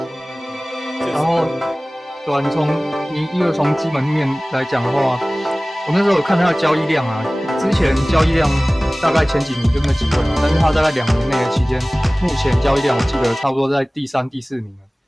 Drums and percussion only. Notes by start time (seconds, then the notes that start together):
7.72 kick, closed hi-hat, crash
7.85 closed hi-hat
7.96 closed hi-hat, open hi-hat
8.09 snare, closed hi-hat
8.20 kick, snare, clap, closed hi-hat
8.33 closed hi-hat
8.44 closed hi-hat, open hi-hat
8.57 snare, closed hi-hat
8.68 kick, closed hi-hat
8.81 snare, closed hi-hat
8.92 closed hi-hat, open hi-hat
9.05 snare, closed hi-hat
9.16 kick, snare, clap, closed hi-hat
9.29 closed hi-hat
9.40 closed hi-hat, open hi-hat
9.53 closed hi-hat
9.64 kick, closed hi-hat
9.77 closed hi-hat
9.88 kick, closed hi-hat, open hi-hat
10.01 snare, closed hi-hat
10.12 kick, snare, clap, closed hi-hat
10.25 closed hi-hat
10.36 closed hi-hat, open hi-hat
10.49 snare, closed hi-hat
10.60 kick, closed hi-hat, open hi-hat
10.73 snare, closed hi-hat
10.84 clap, closed hi-hat, open hi-hat
10.97 closed hi-hat
11.08 kick, snare, clap, closed hi-hat
11.21 snare, closed hi-hat
11.32 closed hi-hat, open hi-hat
11.45 closed hi-hat
11.56 kick, closed hi-hat
11.69 closed hi-hat
11.80 closed hi-hat, open hi-hat
11.93 snare, closed hi-hat
12.04 kick, snare, clap, closed hi-hat
12.17 closed hi-hat
12.28 closed hi-hat, open hi-hat
12.41 snare, closed hi-hat
12.52 kick, closed hi-hat
12.65 snare, closed hi-hat
12.76 closed hi-hat, open hi-hat
12.89 snare, closed hi-hat
13.00 kick, snare, clap, closed hi-hat
13.13 closed hi-hat
13.24 snare, closed hi-hat, open hi-hat
13.37 closed hi-hat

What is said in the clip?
嗯，然后，对啊，你从你因为从基本面来讲的话，我那时候有看他的交易量啊，之前交易量大概前几名就那几位嘛，但是他大概两年内的期间，目前交易量我记得差不多在第三、第四名了。